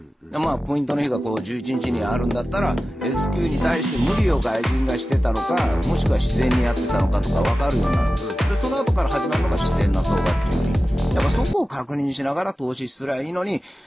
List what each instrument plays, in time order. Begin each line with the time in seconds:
0.43 fm bass E1, ambient pad B3 E4 G4, kick
0.90 kick
1.14 synth stab B3 E4 G4 B4
1.37 kick
1.73 synth stab B3 E4 G4 B4
1.84 fm bass E2, kick
2.07 fm bass E1
2.31 kick
2.54 fm bass E1
2.78 kick
3.01 synth stab B3 E4 G4 B4
3.14 fm bass G1, muted trumpet A4
3.25 reverse cymbal
3.48 fm bass E1
3.61 synth stab B3 E4 G4 B4
3.71 snare
3.85 snare
3.95 fm bass E1
4.08 muted trumpet D5, snare
4.18 fm bass E1, ambient pad E4, kick, closed hi-hat, crash, tambourine, maracas
4.31 ambient pad A4, closed hi-hat, maracas
4.41 ambient pad G5, open hi-hat, tambourine, maracas
4.54 cross-stick, closed hi-hat, maracas
4.65 ambient pad D5, kick, snare, clap, closed hi-hat, tambourine, maracas
4.78 closed hi-hat, maracas
4.89 synth stab B3 E4 G4 B4, open hi-hat, tambourine, maracas
5.02 closed hi-hat, maracas
5.12 kick, closed hi-hat, tambourine, maracas
5.25 closed hi-hat, maracas
5.36 muted trumpet G4, open hi-hat, tambourine, maracas
5.48 synth stab B3 E4 G4 B4, closed hi-hat, maracas
5.59 fm bass E2, kick, snare, clap, closed hi-hat, tambourine, maracas
5.72 closed hi-hat, maracas
5.82 fm bass E1, open hi-hat, tambourine, maracas
5.95 snare, closed hi-hat, maracas
6.06 kick, closed hi-hat, tambourine, maracas
6.19 snare, closed hi-hat, maracas
6.29 fm bass E1, open hi-hat, tambourine, maracas
6.42 cross-stick, closed hi-hat, open hi-hat, maracas
6.52 kick, snare, clap, closed hi-hat, tambourine, maracas
6.65 clap, closed hi-hat, maracas
6.76 synth stab B3 E4 G4 B4, open hi-hat, tambourine, maracas
6.89 fm bass G1, muted trumpet A4, snare, closed hi-hat, maracas
6.99 kick, closed hi-hat, tambourine, maracas
7.12 closed hi-hat, maracas
7.23 fm bass E1, open hi-hat, tambourine, maracas
7.35 synth stab B3 E4 G4 B4, snare, closed hi-hat, maracas
7.46 kick, snare, clap, closed hi-hat, open hi-hat, maracas
7.59 cross-stick, closed hi-hat, maracas
7.70 fm bass E1, open hi-hat, tambourine, maracas
7.83 muted trumpet D5, snare, closed hi-hat, maracas
7.93 kick, closed hi-hat, tambourine, maracas
8.06 closed hi-hat, maracas
8.17 open hi-hat, tambourine, maracas
8.30 cross-stick, closed hi-hat, maracas
8.40 kick, snare, clap, closed hi-hat, tambourine, maracas
8.53 closed hi-hat, maracas
8.64 synth stab B3 E4 G4 B4, open hi-hat, tambourine, maracas
8.77 closed hi-hat, maracas
8.87 kick, closed hi-hat, tambourine, maracas
9.00 closed hi-hat, maracas
9.11 muted trumpet G4, open hi-hat, tambourine, maracas
9.23 synth stab B3 E4 G4 B4, closed hi-hat, maracas
9.34 fm bass E2, kick, snare, clap, closed hi-hat, tambourine, maracas
9.46 closed hi-hat, maracas
9.57 fm bass E1, muted trumpet E4, open hi-hat, tambourine, maracas
9.70 muted trumpet E4, snare, closed hi-hat, maracas
9.81 kick, closed hi-hat, tambourine, maracas
9.94 snare, closed hi-hat, maracas
10.04 fm bass E1, muted trumpet E4, open hi-hat, tambourine, maracas
10.17 cross-stick, closed hi-hat, open hi-hat, maracas
10.27 kick, snare, clap, tambourine, maracas
10.40 fm bass E1, clap, closed hi-hat, maracas
10.51 synth stab B3 E4 G4 B4, open hi-hat, tambourine, maracas
10.64 snare, closed hi-hat, maracas
10.75 kick, closed hi-hat, tambourine, maracas
10.88 fm bass E1, closed hi-hat, maracas
10.98 open hi-hat, tambourine, maracas
11.11 fm bass E2, synth stab B3 E4 G4 B4, kick, snare, closed hi-hat, maracas
11.21 fm bass E1, kick, snare, clap, closed hi-hat, open hi-hat, maracas
11.34 cross-stick, closed hi-hat, maracas
11.45 fm bass E1, open hi-hat, tambourine, maracas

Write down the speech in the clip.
まあ、ポイントの日がこう11日にあるんだったら、S q に対して無理を外人がしてたのか、もしくは自然にやってたのかとか分かるようになるんですよ。で、その後から始まるのが自然な相場っていうように。だからそこを確認しながら投資すりゃいいのに、